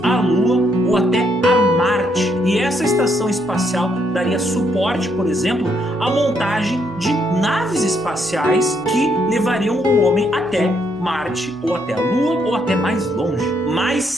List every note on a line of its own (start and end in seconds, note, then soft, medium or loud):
0.03 1.43 B2 medium
0.03 0.72 F#3 soft
0.03 2.55 B3 soft
0.03 2.14 D4 soft
0.03 1.14 F#4 soft
0.73 2.15 F#3 medium
1.14 1.43 A4 medium
1.43 2.84 F#2 medium
1.43 2.84 B4 loud
2.15 2.87 F#3 medium
2.15 2.81 D4 soft
2.56 2.81 B3 soft
2.83 4.24 B2 medium
2.83 3.54 G#4 medium
3.26 4.23 D4 soft
3.54 4.94 F#3 medium
3.54 5.65 F#4 medium
3.96 5.36 B3 soft
4.24 5.64 F#2 medium
4.24 4.66 D4 soft
4.67 4.94 D4 soft
4.94 5.65 F#3 medium
4.94 5.62 D4 soft
5.37 5.62 B3 soft
5.65 8.42 A2 medium
5.65 6.35 E3 soft
5.65 6.76 C#4 soft
5.65 7.76 F#4 soft
5.65 6.06 A4 soft
6.07 6.35 C#5 medium
6.35 7.04 E3 medium
6.35 7.04 B4 loud
6.77 8.17 C#4 soft
7.05 7.74 E3 medium
7.05 7.75 A4 medium
7.76 9.15 E3 medium
7.76 8.43 F#4 medium
8.18 8.43 C#4 soft
8.44 11.23 D3 medium
8.44 8.85 F#4 medium
8.86 9.84 A4 medium
9.15 10.56 F#3 medium
9.85 11.23 A2 medium
9.85 10.55 G#4 medium
10.55 11.24 F#3 medium
10.55 11.26 F#4 medium
11.27 12.67 B2 medium
11.67 11.97 C#5 medium
11.97 13.37 B3 medium
11.97 13.37 B4 medium
12.40 13.80 D4 soft
12.67 14.02 F#2 medium
12.67 14.02 A4 medium
13.38 14.02 B3 medium
13.38 14.02 B4 medium
13.81 14.02 D4 soft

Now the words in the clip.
à Lua ou até a Marte. E essa estação espacial daria suporte, por exemplo, à montagem de naves espaciais que levariam o homem até Marte ou até a Lua ou até mais longe. Mais